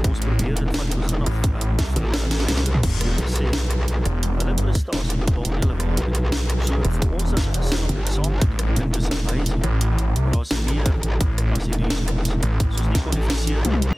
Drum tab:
CC |----------------|----------------|x---------------|----------------|
HH |x-x-x-x-x-x-x-x-|x-x-x-x-x-x-x-x-|x-x-x-x-x-x-x-x-|x-x-x-x-x-x-x-x-|
SD |--------o-------|----o---o-oooo--|--r-----o-r---r-|--------o-r-----|
T1 |----------------|----------------|----------------|----------------|
T2 |----------------|---------------o|----------------|----------------|
BD |o---------------|o---o-----------|o---------------|------o-----o---|

CC |----------------|----------------|----------------|----------------|
HH |x-x-x-x-x-x-x-x-|x-x-x-x-x-x-x-x-|x-x-x-x-x-x-x-x-|x-x-x-x-x-x-x-x-|
SD |--r-----o-r---r-|----o---o-------|--r-----o-r---r-|--------o-r-----|
T1 |----------------|----------------|----------------|----------------|
T2 |----------------|----------------|----------------|----------------|
BD |o---------------|o---o-----------|o---------------|------o-----o---|

CC |----------------|----------------|
HH |x-x-x-x-x-x-x-x-|x-x-x-x-x-x-x-x-|
SD |--r-----o-r---r-|----o---o-------|
T1 |----------------|------------oo--|
T2 |----------------|----------------|
BD |o---------------|o---o-----------|